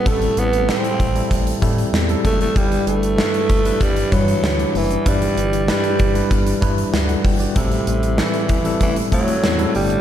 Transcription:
<<
  \new Staff \with { instrumentName = "Tine electric piano" } { \time 4/4 \key g \major \tempo 4 = 96 << { r1 | r1 | r2. <fis' d''>16 <a' fis''>16 <b' g''>16 <fis' d''>16~ | <fis' d''>16 r2. r8. | } \\ { <g c' e' a'>4 <g c' e' a'>8. <g c' e' a'>8. <g c' e' a'>8. <g c' e' a'>8. | <g d' e' bes' b'>4 <g d' e' b'>8. <g d' e' b'>8. <e d' e' b'>8. <g d' e' d''>8. | <g d' e' b'>4 <g d' e' b'>8. <g d' e' b'>8. <g d' e' b'>8. r8. | <g c' e' a'>4 <g c' e' a'>8. <g c' e' a'>8. <a c' e' a'>8. <g c' e' a'>8. | } >> }
  \new Staff \with { instrumentName = "Tine electric piano" } { \clef bass \time 4/4 \key g \major a,4. r2 r8 | g,4. r2 r8 | g,4. r2 r8 | a,4. r2 r8 | }
  \new Staff \with { instrumentName = "Tenor saxophone" } { \clef bass \time 4/4 \key g \major a8 b8 c'4. r4 a16 a16 | g8 a4. g8 fis4 e8 | g4 g4. r4. | c4 e4 e8 fis4 g8 | }
  \new Staff \with { instrumentName = "Analog synth bass" } { \clef bass \time 4/4 \key g \major a,,8 a,,8. r16 a,,8 a,,8 a,8 e,8 fis,,8 | g,,8 g,,8. r16 g,,8 g,,8 g,8 d,8 fis,,8 | g,,8 g,,8. r16 g,,8 g,,8 g,8 d,8 g,,8 | a,,8 a,,8. r16 a,,8 a,,8 a,8 e,8 g,,8 | }
  \new DrumStaff \with { instrumentName = "Drums" } \drummode { \time 4/4 <hh bd>16 hh16 hh16 hh16 sn16 hh16 <hh bd>16 hh16 <hh bd>16 hh16 <hh bd>16 hh16 sn16 hh16 <hh bd>16 hh16 | <hh bd>16 hh16 hh16 hh16 sn16 hh16 <hh bd>16 hh16 <hh bd>16 hh16 <hh bd>16 hh16 sn16 hh16 hho16 hh16 | <hh bd>16 hh16 hh16 hh16 sn16 hh16 <hh bd>16 hh16 <hh bd>16 hh16 <hh bd>16 hh16 sn16 hh16 <hho bd>16 hh16 | <hh bd>16 hh16 hh16 hh16 sn16 hh16 <hh bd>16 hh16 <hh bd>16 hh16 <hh bd>16 hh16 sn16 hh16 hho16 hh16 | }
>>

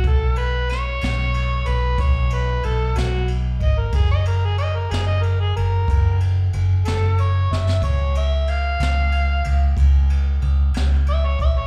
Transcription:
<<
  \new Staff \with { instrumentName = "Harmonica" } { \time 12/8 \key b \major \tempo 4. = 62 a'8 b'8 cis''4. b'8 cis''8 b'8 a'8 fis'8 r8 dis''16 ais'16 | gis'16 dis''16 ais'16 gis'16 dis''16 ais'16 gis'16 dis''16 ais'16 gis'16 ais'4 r4 a'8 cis''8 e''8 | cis''8 e''8 eis''2 r2 e''16 cis''16 e''16 cis''16 | }
  \new Staff \with { instrumentName = "Fingered electric bass" } { \clef bass \time 12/8 \key b \major b,,4. b,,4 b,,8 b,,4 b,,8 b,,4 gis,,8 | fis,,4. fis,,4 fis,,8 fis,,4 fis,,8 fis,,4 fis,,8 | cis,4. cis,4 cis,8 cis,4 cis,8 cis,4 ais,,8 | }
  \new DrumStaff \with { instrumentName = "Drums" } \drummode { \time 12/8 <bd cymr>8 cymr8 <cymr sn>8 <cymr sn>8 cymr8 cymr8 <bd cymr>8 cymr8 cymr8 <cymr sn>8 cymr8 <bd cymr>8 | <bd cymr>8 cymr8 cymr8 <cymr sn>8 cymr8 cymr8 <bd cymr>8 cymr8 cymr8 <cymr sn>8 cymr8 sn16 sn16 | <bd cymr>8 cymr8 cymr8 <cymr sn>8 cymr8 cymr8 <bd cymr>8 cymr8 cymr8 <cymr sn>8 cymr8 <bd cymr>8 | }
>>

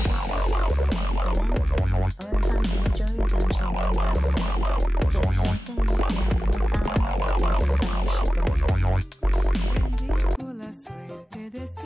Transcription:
<<
  \new Staff \with { instrumentName = "Wobble bass" } { \clef bass \time 4/4 \key cis \phrygian \tempo 4 = 139 r4. cis,8 r4 e,,8 cis,8 | fis,8. r8 fis,,8 fis,,4 r8 fis,,8. | r4. cis,8 r4 e,,8 cis,8 | fis,8. r8 fis,,8 r8 gis,,8. gis,,8 e,,16 r16 |
r4. cis,8 r4 e,,8 cis,8 | fis,8. r8 fis,,8 fis,,4 r8 fis,,8. | }
  \new Staff \with { instrumentName = "Wobble bass" } { \clef bass \time 4/4 \key cis \phrygian fis,,4. r8 fis,,4 r4 | r1 | fis,,4. r8 fis,,4 r4 | r4. r16 fis,,8 r4. fis,,16 |
fis,,4. r8 fis,,4 r4 | r1 | }
  \new DrumStaff \with { instrumentName = "Drums" } \drummode { \time 4/4 <cymc hh bd>8. hh16 hh8 hho8 <hh sn>4 hh8 <hh bd>16 hh16 | <hh bd>8. hh16 hh8 hho8 <hh sn>8 bd8 hh8 hh16 hh16 | <hh bd>8. hh16 hh8 hho8 <hh sn>4 hh8 <hh bd>16 hh16 | <hh bd>8 sn16 hh16 hh8 hho8 <hh sn>8 bd8 hh8 <hh bd>16 hh16 |
<hh bd>8. hh16 hh8 hho8 <hh sn>4 hh8 <hh bd>16 hh16 | <hh bd>8. hh16 hh8 hho8 <hh sn>8 bd8 hh8 hh16 hh16 | }
>>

